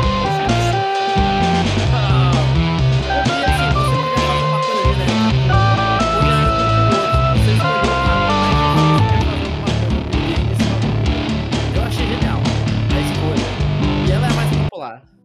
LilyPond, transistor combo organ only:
\new Staff \with { instrumentName = "Transistor combo organ" } { \time 4/4 \key a \dorian \tempo 4 = 131 c''8 g'8 f'8 g'2 r8 | r2 \tuplet 3/2 { r4 g''8 f''8 g''8 f''8 } | \tuplet 3/2 { d''8 c''8 <b' c''>8~ } <b' c''>4. r4. | <d'' fis'' g''>8 <d'' g''>8 e''2. |
r8 <c'' e'' f''>8 <c'' f''>8 <c'' f''>8 <a' d''>8 <a' d''>8 <a' d''>8 a'8 | r1 | r1 | r1 | }